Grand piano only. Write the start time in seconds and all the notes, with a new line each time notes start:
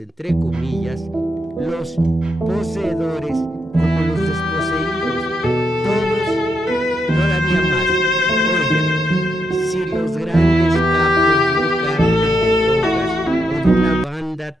0.28 E2
0.72 G3
1.14 E4
1.57 B3
1.97 E2
2.41 A3
2.84 E4
3.29 C4
3.74 E2
4.17 G3
4.59 E4
5.03 B3
5.44 B2
5.85 G3
6.27 E4
6.68 B3
7.09 D#2
7.50 F#3
7.90 F#4
8.29 A3
8.70 D#3
9.10 F#3
9.51 F#4
9.92 A3
10.34 E2
10.74 B3
11.16 E4
11.57 B3
11.99 A1
12.42 A3
12.84 E4
13.27 C4
13.65 B1 F#3 B3 D#4